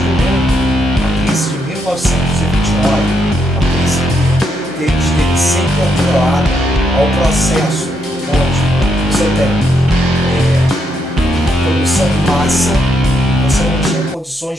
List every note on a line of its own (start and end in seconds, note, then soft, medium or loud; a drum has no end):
0.00 0.15 F1 medium
0.00 0.16 F2 medium
0.00 0.17 C3 loud
0.00 0.19 F3 loud
0.00 0.16 F4 medium
0.00 0.16 C5 medium
0.00 0.16 G5 medium
0.17 0.93 C2 loud
0.17 0.95 C3 loud
0.17 0.95 G3 loud
0.17 2.51 C4 medium
0.17 0.96 C4 loud
0.17 2.51 G4 medium
0.17 0.95 D5 medium
0.17 kick loud
0.17 closed hi-hat medium
0.49 kick loud
0.49 closed hi-hat loud
0.96 1.25 G#1 loud
0.96 1.26 G#2 medium
0.96 1.26 D#3 loud
0.96 2.52 F3 medium
0.96 1.27 G#3 loud
0.96 kick loud
0.96 closed hi-hat medium
1.27 snare loud
1.27 closed hi-hat loud
1.51 closed hi-hat soft
1.75 closed hi-hat medium
1.90 closed hi-hat soft
2.05 2.50 F1 loud
2.05 2.52 F2 medium
2.05 2.52 C3 loud
2.05 2.53 F3 loud
2.05 kick loud
2.05 closed hi-hat loud
2.29 closed hi-hat medium
2.52 3.28 G#1 medium
2.52 3.30 G#2 loud
2.52 3.30 D#3 loud
2.52 3.31 G#3 loud
2.52 3.32 G#3 medium
2.52 3.31 D#4 medium
2.52 3.32 A#4 medium
2.52 kick loud
2.52 closed hi-hat medium
2.69 closed hi-hat soft
2.83 snare loud
2.83 closed hi-hat loud
3.07 closed hi-hat soft
3.31 3.60 F1 medium
3.31 3.56 F2 medium
3.31 3.56 C3 medium
3.31 6.43 F3 medium
3.31 6.43 C4 medium
3.31 6.43 G4 medium
3.31 closed hi-hat medium
3.61 4.07 F1 loud
3.61 4.08 F2 medium
3.61 4.09 C3 loud
3.61 4.09 F3 loud
3.61 kick loud
3.61 crash medium
3.86 closed hi-hat soft
4.09 4.38 F1 medium
4.09 4.34 F2 medium
4.09 4.34 C3 medium
4.09 closed hi-hat medium
4.25 closed hi-hat soft
4.40 snare loud
4.40 closed hi-hat loud
4.65 closed hi-hat soft
4.88 5.17 D#2 medium
4.88 5.18 D#3 loud
4.88 5.18 A#3 medium
4.88 5.19 D#4 loud
4.88 kick loud
4.88 closed hi-hat medium
5.04 snare soft
5.04 closed hi-hat soft
5.18 5.64 F2 loud
5.18 5.66 F3 medium
5.18 5.66 C4 loud
5.18 5.66 F4 loud
5.18 kick loud
5.18 closed hi-hat loud
5.66 5.95 G1 medium
5.66 5.96 G2 medium
5.66 5.96 D3 loud
5.66 5.97 G3 loud
5.66 closed hi-hat medium
5.82 closed hi-hat soft
5.96 6.42 F1 loud
5.96 6.44 F2 medium
5.96 6.44 C3 loud
5.96 6.45 F3 loud
5.96 snare loud
5.96 closed hi-hat loud
6.45 7.20 C2 loud
6.45 7.23 C3 loud
6.45 7.24 C3 medium
6.45 7.23 G3 loud
6.45 7.24 G3 medium
6.45 7.24 C4 loud
6.45 7.24 D4 medium
6.45 kick loud
6.45 crash loud
6.76 kick loud
7.24 7.52 G#1 loud
7.24 7.53 G#2 loud
7.24 7.54 D#3 medium
7.24 8.81 F3 medium
7.24 7.54 G#3 loud
7.24 8.81 C4 medium
7.24 8.81 G4 medium
7.24 kick loud
7.24 closed hi-hat medium
7.54 snare loud
7.54 closed hi-hat loud
7.79 closed hi-hat soft
8.03 closed hi-hat medium
8.19 snare soft
8.19 closed hi-hat soft
8.33 8.79 F1 loud
8.33 8.80 F2 medium
8.33 8.81 C3 loud
8.33 8.81 F3 loud
8.33 kick loud
8.33 closed hi-hat loud
8.58 closed hi-hat soft
8.82 9.56 G#1 medium
8.82 9.59 G#2 loud
8.82 9.59 D#3 loud
8.82 9.59 G#3 loud
8.82 9.60 G#3 medium
8.82 9.60 D#4 medium
8.82 9.60 A#4 medium
8.82 kick loud
8.82 closed hi-hat medium
8.98 closed hi-hat soft
9.13 snare loud
9.13 closed hi-hat loud
9.37 closed hi-hat soft
9.60 9.88 F1 medium
9.60 9.84 F2 medium
9.60 9.84 C3 medium
9.60 12.72 F3 medium
9.60 12.72 C4 medium
9.60 12.72 G4 medium
9.60 closed hi-hat medium
9.90 10.36 F1 loud
9.90 10.37 F2 loud
9.90 10.38 C3 loud
9.90 10.38 F3 loud
9.90 kick loud
9.90 crash loud
10.15 closed hi-hat soft
10.39 10.67 F1 medium
10.39 10.63 F2 medium
10.39 10.63 C3 medium
10.39 closed hi-hat medium
10.54 closed hi-hat soft
10.69 snare loud
10.69 closed hi-hat loud
10.94 closed hi-hat soft
11.17 11.46 D#2 loud
11.17 11.46 D#3 loud
11.17 11.47 A#3 loud
11.17 11.47 D#4 loud
11.17 kick loud
11.17 closed hi-hat medium
11.33 snare soft
11.33 closed hi-hat soft
11.47 11.93 F2 loud
11.47 11.94 F3 medium
11.47 11.95 C4 loud
11.47 11.95 F4 loud
11.47 kick loud
11.47 closed hi-hat loud
11.96 12.24 G1 medium
11.96 12.25 G2 loud
11.96 12.25 D3 loud
11.96 12.26 G3 loud
11.96 closed hi-hat medium
12.11 closed hi-hat soft
12.25 12.71 F1 loud
12.25 12.73 F2 medium
12.25 12.73 C3 medium
12.25 12.73 F3 loud
12.25 snare loud
12.25 closed hi-hat loud
12.74 13.49 C2 loud
12.74 13.51 C3 medium
12.74 13.52 C3 medium
12.74 13.52 G3 loud
12.74 13.52 G3 medium
12.74 13.52 C4 loud
12.74 13.52 D4 medium
12.74 kick loud
12.74 closed hi-hat medium
13.04 kick loud
13.04 closed hi-hat loud
13.52 13.81 G#1 medium
13.52 13.81 G#2 medium
13.52 13.82 D#3 medium
13.52 14.15 F3 medium
13.52 13.82 G#3 medium
13.52 14.15 C4 medium
13.52 14.15 G4 medium
13.52 kick loud
13.52 closed hi-hat medium
13.83 snare loud
13.83 closed hi-hat loud
14.07 closed hi-hat soft